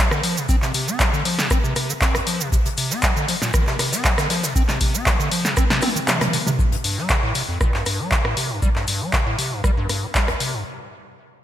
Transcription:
0.11 D3, cross-stick, shaker
0.23 F3, open hi-hat, shaker
0.37 C3, shaker
0.49 C4, kick, shaker
0.62 C3, snare, clap, shaker
0.74 C3, open hi-hat, shaker
0.88 C4, shaker
1.00 F3, kick, snare, clap, shaker
1.13 D3, shaker
1.25 F3, open hi-hat, shaker
1.38 C3, snare, shaker
1.50 C4, kick, cross-stick, shaker
1.64 C3, shaker
1.76 C3, cross-stick, open hi-hat, shaker
1.89 D#3, shaker
2.01 C4, kick, snare, clap, shaker
2.15 C2, cross-stick, closed hi-hat, shaker
2.27 F3, open hi-hat, shaker
2.40 C3, shaker
2.52 C3, kick, shaker
2.65 C3, closed hi-hat, shaker
2.77 C3, open hi-hat, shaker
2.91 C4, snare, shaker
3.02 F3, kick, snare, clap, shaker
3.16 D3, shaker
3.28 F3, snare, open hi-hat, shaker
3.42 A#2, snare, shaker
3.53 D#3, kick, cross-stick, shaker
3.67 C3, snare, clap, shaker
3.79 C3, cross-stick, snare, open hi-hat, shaker
3.93 C4, snare, shaker
4.04 F3, kick, snare, clap, shaker
4.18 D3, cross-stick, snare, shaker
4.30 F3, snare, open hi-hat, shaker
4.43 C3, snare, shaker
4.55 C4, kick, shaker
4.69 C3, snare, clap, shaker
4.81 C3, kick, open hi-hat, shaker
4.94 C4, shaker
5.06 F3, kick, snare, clap, shaker
5.19 D3, shaker
5.32 F3, open hi-hat, shaker
5.45 C3, snare, shaker
5.57 C4, kick, cross-stick, shaker
5.70 C3, snare, shaker
5.82 C4, cross-stick, open hi-hat, high tom, shaker
5.96 D#3, shaker
6.08 C3, snare, clap, mid tom, shaker
6.21 C3, cross-stick, closed hi-hat, mid tom, shaker
6.33 C3, open hi-hat, shaker
6.47 C3, mid tom, shaker
6.59 G2, kick, shaker
6.72 G2, closed hi-hat
6.84 G2, open hi-hat, shaker
6.97 G3, snare
7.09 C3, kick, snare, clap, shaker
7.23 A2
7.35 C3, snare, open hi-hat, shaker
7.48 F2
7.61 A#2, kick, cross-stick, shaker
7.74 G2, snare, clap
7.86 G2, cross-stick, open hi-hat, shaker
7.99 G3
8.11 C3, kick, snare, clap, shaker
8.25 A2, cross-stick
8.37 C3, open hi-hat, shaker
8.50 G2
8.62 G3, kick, shaker
8.75 G2, snare, clap
8.87 G2, open hi-hat, shaker
9.01 G3
9.12 C3, kick, snare, clap, shaker
9.26 A2
9.39 C3, open hi-hat, shaker
9.52 G2
9.64 G3, kick, cross-stick, shaker
9.77 G2
9.89 G2, cross-stick, open hi-hat, shaker
10.03 A#2
10.15 G3, kick, snare, clap, shaker
10.28 G1, cross-stick, closed hi-hat
10.40 C3, open hi-hat, shaker
10.54 G2

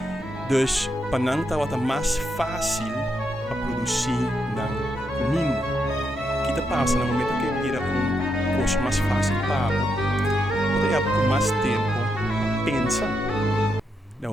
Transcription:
Already playing: F#1 F#2 D#4 A4 D#5
0.05 A3 A5
0.21 G#1 G#2 E4 E5 B5
0.35 G#5
0.40 G#3
0.49 B5
0.58 E4
0.63 F#4 F#5 G#5
0.76 G#1 G#2 G#4 B4 G#5 B5
0.90 G#5
0.95 G#4
1.03 B4 B5
1.12 E4
1.17 G#5
1.30 G#1 G#2 G#4 G#5 B5
1.43 G#5
1.48 G#3
1.57 A4 A5 B5
1.67 E4
1.71 G#5
1.84 G#1 G#2 B4 B5
1.97 G#5
2.02 G#4
2.11 B5
2.20 E4
2.25 G#5
2.38 A1 A2 E5 A5 E6
2.52 G#5
2.56 G#3
2.65 A5
2.74 E4
2.79 D#5 G#5 D#6
2.93 A1 A2 C#5 A5
3.06 G#5
3.11 G#4
3.19 C#5 A5 C#6
3.29 E4
3.33 G#5
3.47 B1 B2 B4 B5
3.60 G#5
3.65 G#3
3.74 B5
3.83 D4
3.87 A4 G#5 A5
4.01 B1 B2 A4 D5 A5 B5
4.14 G#5
4.19 G#4
4.28 G#4 G#5 B5
4.37 D4
4.41 G#5
4.55 C#2 C#3 A4 A5 C#6
4.68 A5
4.74 A3
4.82 C#6
4.92 E4 B4 A5
4.96 B4 B5
5.09 C#2 C#3 C#5 C#6
5.23 A5
5.28 A4
5.35 E5 C#6 E6
5.46 E4
5.50 A5
5.63 C#2 C#3 C#5 C#6
5.77 A5
5.81 A3
5.89 D#5 C#6 D#6
5.99 E4
6.03 A5
6.16 C#2 C#3 C#5 E5 C#6 E6
6.30 A5
6.35 A4
6.43 C#6
6.53 E4 A5
6.70 E1 E2 C#5 E5 C#6
6.84 G#5
6.89 G#3
6.98 E5
7.07 C#4 A4 G#5 A5
7.24 E1 E2 C#5 E5
7.38 G#5
7.43 G#4
7.51 G#4 E5 G#5
7.61 C#4
7.66 G#5
7.78 F#1 F#2 F#4 F#5
7.93 A5
7.98 A3
8.07 F#5
8.15 C#4 D#5
8.20 D#4 A5
8.32 F#1 F#2 D#4 C#5 D#5 F#5
8.47 A5
8.52 A4
8.61 C#4 C#5 F#5
8.70 C#4
8.75 A5
8.87 G1 G2 D#4 D#5 D#6
9.02 C#6
9.07 A#3
9.16 D#6
9.29 F4 F5 C#6
9.42 G1 G2 G4 C#5 G5 D#6
9.56 C#6
9.61 A#4
9.69 A#4 A#5 D#6
9.79 D#4
9.84 C#6
9.97 G1 G2 G4 G5 D#6
10.11 C#6
10.16 A#3
10.24 G#4 G#5 D#6
10.33 D#4
10.38 C#6
10.51 G1 G2 A#4 C#5 A#5 D#6
10.65 C#6
10.70 A#4
10.79 D#6
10.88 D#4 C#6
11.06 G#1 G#2 C5 C6 D#6
11.20 C6
11.33 D#6
11.43 D#4 A4 C6
11.48 A4 A5
11.61 G#1 G#2 C5 D#6
11.75 C6
11.80 G#4
11.89 G#4 G#5 D#6
11.98 D#4 C6
12.16 A1 A2 F#4 F#5 E6
12.29 E4 E5 C#6
12.35 C#4
12.43 E6
12.54 E3 C#6
12.71 A1 A2 E4 C#5 E5 E6
12.85 F#4 F#5 C#6
12.91 C#4
13.00 E6
13.11 E3 C#6
13.29 G#1 G#2 A4 A5 D#6
13.43 C6
13.58 D#6
13.68 D#4
13.73 C6

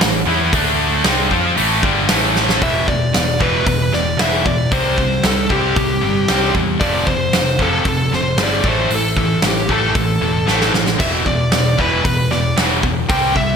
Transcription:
0.01 A1 A2 E3, snare, open hi-hat
0.27 E2 E3 B3 E4
0.53 D2 D3 A3 D4, kick, open hi-hat
1.04 C2 C3 G3 C4, snare, open hi-hat
1.31 F2 F3 C4 F4, kick
1.57 A1 A2 E3 A3, open hi-hat
1.83 G1 G2 D3 G3, kick
2.09 A1 A2 E3 A3, snare, open hi-hat
2.36 snare
2.49 snare
2.61 E1 E2 B2 E3 E5, kick, open hi-hat
2.88 E1 E2 B2 D5, kick
3.14 E1 E2 B2, snare, open hi-hat
3.40 E1 E2 B2 E3 B4, kick
3.65 E1 E2 B2 B4, kick, open hi-hat
3.93 E1 E2 B2 D5, snare
4.19 E1 E2 B2 E3 E5, snare, open hi-hat
4.46 E2 B2 D5, kick
4.71 C2 C3 G3 C4 C5, kick, open hi-hat
4.97 C3 G3, kick
5.23 C2 C3 G3 A4, snare, open hi-hat
5.49 C2 C3 G3 C4 G4, kick
5.76 C2 C3 G3, kick, open hi-hat
6.01 G1 C3 G3
6.28 C2 C3 G3 C4, snare, open hi-hat
6.55 E2 C3 G3, kick
6.79 F1 F2 C3 F3 D5, kick, open hi-hat
7.07 F1 F2 C3 C5, kick
7.32 F1 F2 C3, snare, open hi-hat
7.59 F1 F2 C3 F3 A4, kick
7.85 F1 F2 C3 A4, kick, open hi-hat
8.11 F1 F2 C3 C5, snare
8.37 G1 F2 C3 F3, snare, open hi-hat
8.43 D5
8.64 A1 A2 E3 A3, kick
8.69 C5
8.90 A1 A2 E3, open hi-hat
8.95 A4
9.17 A2 E3, kick
9.42 A1 A2 E3, snare, open hi-hat
9.48 G4
9.69 A1 A2 E3 A3, kick
9.73 A4
9.95 A1 A2 E3, kick, open hi-hat
10.22 E1 A2 E3
10.47 A1 A2 E3 A3, snare
10.61 snare
10.74 A1 A2 E3, snare
10.86 snare
10.98 E1 E2 B2 E3 E5, kick, open hi-hat, splash
11.25 E1 E2 B2 D5, kick
11.51 E1 E2 B2, snare, open hi-hat
11.77 E1 E2 B2 E3 B4, kick
12.04 E1 E2 B2 B4, kick, open hi-hat
12.31 E1 E2 B2 D5, snare
12.57 E1 E2 B2 E3, snare, open hi-hat
12.83 E2 B2, kick
13.09 C2 C3 G3 C4 G5, kick, open hi-hat
13.35 C3 G3 E5, kick

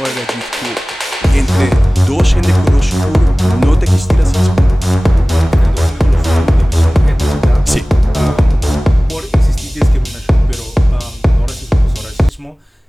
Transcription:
0.05 D2, snare, open hi-hat
0.17 snare, closed hi-hat
0.29 D2, kick, snare, closed hi-hat
0.41 D2, snare, closed hi-hat
0.53 D2, snare, open hi-hat
0.65 snare, closed hi-hat
0.77 D2, kick, snare, closed hi-hat
0.89 snare, closed hi-hat
1.00 D2, snare, open hi-hat
1.13 snare, closed hi-hat
1.24 F#2, kick, closed hi-hat, crash
1.36 closed hi-hat
1.48 F#2, open hi-hat
1.60 closed hi-hat
1.72 F#2, kick, closed hi-hat
1.84 closed hi-hat
1.96 F#2, open hi-hat
2.08 closed hi-hat
2.20 F#2, kick, closed hi-hat
2.31 F#2, closed hi-hat
2.43 F#2, open hi-hat
2.55 closed hi-hat
2.67 F#2, kick, closed hi-hat
2.79 closed hi-hat
2.91 F#2, open hi-hat
3.03 closed hi-hat
3.15 F#2, kick, closed hi-hat
3.27 closed hi-hat
3.39 F#2, open hi-hat
3.51 closed hi-hat
3.62 F#2, kick, closed hi-hat
3.74 closed hi-hat
3.86 F#2, open hi-hat
3.98 closed hi-hat
4.10 F#2, kick, closed hi-hat
4.22 F#2, closed hi-hat
4.34 F#2, open hi-hat
4.46 closed hi-hat
4.58 F#2, kick, closed hi-hat
4.70 closed hi-hat
4.82 F#2, open hi-hat
4.94 closed hi-hat
5.05 E2, kick, closed hi-hat
5.17 closed hi-hat
5.29 E2, open hi-hat
5.41 closed hi-hat
5.53 E2, kick, closed hi-hat
5.65 closed hi-hat
5.77 E2, open hi-hat
5.89 closed hi-hat
6.01 E2, kick, closed hi-hat
6.12 E2, closed hi-hat
6.24 E2, open hi-hat
6.36 closed hi-hat
6.48 E2, kick, closed hi-hat
6.60 closed hi-hat
6.72 E2, open hi-hat
6.84 closed hi-hat
6.96 D2, kick, closed hi-hat
7.08 closed hi-hat
7.20 D2, open hi-hat
7.32 closed hi-hat
7.43 D2, kick, closed hi-hat
7.55 closed hi-hat
7.67 D2, open hi-hat
7.79 closed hi-hat
7.91 D2, kick, closed hi-hat
8.03 D2, closed hi-hat
8.15 D2, open hi-hat
8.27 closed hi-hat
8.39 D1, kick, closed hi-hat
8.50 closed hi-hat
8.62 D2, open hi-hat
8.74 closed hi-hat
8.86 kick
9.10 open hi-hat
9.34 kick
9.58 open hi-hat
9.82 kick
10.05 open hi-hat
10.29 kick
10.53 open hi-hat
10.77 kick
11.01 open hi-hat
11.24 kick
11.48 open hi-hat
11.72 kick
11.96 open hi-hat
12.20 kick

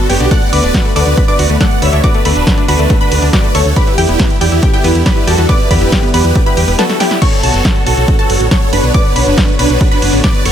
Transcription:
Already playing: D3 B3 D4 F#4
0.09 F#1 B3 G4 C#5 G5, open hi-hat
0.20 B1 D4, closed hi-hat
0.31 A3 D5 F#5 F#6, kick, closed hi-hat, ride
0.42 closed hi-hat
0.53 D2 B4 D5 D6, open hi-hat, ride
0.63 D1 D4, closed hi-hat
0.74 F#4, kick, snare, closed hi-hat, ride
0.85 A3, closed hi-hat
0.96 D2 A3 B4 D5 D6, open hi-hat, ride
1.07 D2, closed hi-hat
1.17 B4, kick, closed hi-hat, ride
1.28 D4 B4 D5 D6, closed hi-hat
1.39 D2 F#4, open hi-hat, ride
1.50 D2 A3, closed hi-hat
1.61 A3 D5 F#5 F#6, kick, snare, closed hi-hat, ride
1.71 closed hi-hat
1.82 D2 B4 C#5 E5 E6, open hi-hat, ride
1.93 D2 D4, closed hi-hat
2.04 F#4 B4 D5 D6, kick, closed hi-hat, ride
2.14 A3, closed hi-hat
2.25 D2 A3 D4 B4 B5, open hi-hat, ride
2.36 D1, closed hi-hat
2.47 B4, kick, snare, closed hi-hat, ride
2.58 D4, closed hi-hat
2.68 D2 D4 F#4 B4 B5, open hi-hat, ride
2.79 D2 A3, closed hi-hat
2.90 A3, kick, closed hi-hat, ride
3.01 D4 B4 B5, closed hi-hat
3.12 D2 B4, open hi-hat, ride
3.22 D2 D4, open hi-hat
3.33 F#4 B4 D5 D6, kick, snare, closed hi-hat, ride
3.44 A3, closed hi-hat
3.55 D2 A3 A4 C#5 C#6, open hi-hat, ride
3.65 D2, closed hi-hat
3.76 D3 G3 B3 E4 G4 B4 D5 B5, kick, closed hi-hat, ride
3.87 E4, closed hi-hat
3.98 E2 E4 G4 G5, open hi-hat, ride
4.09 E1 B3, closed hi-hat
4.19 B3, kick, snare, closed hi-hat, ride
4.30 closed hi-hat
4.41 E2 E4 G4 D5 G5, open hi-hat, ride
4.52 E2 E4, closed hi-hat
4.63 G4, kick, closed hi-hat, ride
4.73 B3 E4 G4 G5, closed hi-hat
4.84 E2 B3, open hi-hat, ride
4.95 E2, closed hi-hat
5.06 G4 B4 D5 B5, kick, snare, closed hi-hat, ride
5.17 E4, closed hi-hat
5.27 E2 F#4 G4 A4 A5, open hi-hat, ride
5.38 E2 B3, closed hi-hat
5.49 B3 B4 D5 D6, kick, closed hi-hat, ride
5.60 closed hi-hat
5.71 E2 G4 B4 D5 B5, kick, open hi-hat, ride
5.81 E1 E4, closed hi-hat
5.92 G4, kick, snare, closed hi-hat, ride
6.03 B3, closed hi-hat
6.14 E2 B3 G4 B4 B5, open hi-hat, ride
6.25 E2, closed hi-hat
6.35 D5, kick, closed hi-hat, ride
6.46 E4 G4 B4 B5, closed hi-hat
6.57 E2 G4, open hi-hat, ride
6.68 E1 B3, open hi-hat
6.79 B3 F#4 A4 A5, snare, closed hi-hat, ride
6.90 snare, closed hi-hat
7.00 E4 G4 D5 G5, snare, open hi-hat, ride
7.11 E4, snare, closed hi-hat
7.22 D3 B3 F#4 A4 C#5 C#6, kick, closed hi-hat, crash, ride
7.33 closed hi-hat
7.43 B1 F#4 A4 A5, open hi-hat, ride
7.54 F#1, closed hi-hat
7.65 kick, snare, closed hi-hat, ride
7.76 closed hi-hat
7.86 B1 F#4 A4 A5, open hi-hat, ride
7.97 B1, closed hi-hat
8.08 kick, closed hi-hat, ride
8.19 F#4 A4 A5, closed hi-hat
8.30 F#1, open hi-hat, ride
8.40 A1, closed hi-hat
8.51 A4 C#5 C#6, kick, snare, closed hi-hat, ride
8.62 closed hi-hat
8.73 F#1 D4 B4 B5, open hi-hat, ride
8.84 B1, closed hi-hat
8.94 B4 D5 D6, kick, closed hi-hat, ride
9.05 closed hi-hat
9.16 B1 D4 B4 B5, open hi-hat, ride
9.27 F#1, closed hi-hat
9.38 kick, snare, closed hi-hat, ride
9.48 closed hi-hat
9.59 B1 D4 B4 B5, open hi-hat, ride
9.70 B1, closed hi-hat
9.81 kick, closed hi-hat, ride
9.91 D4 B4 B5, closed hi-hat
10.02 F#1, open hi-hat, ride
10.13 A1, open hi-hat
10.24 B4 D5 D6, kick, snare, closed hi-hat, ride
10.35 closed hi-hat
10.45 F#1 A4 C#5 C#6, open hi-hat, ride

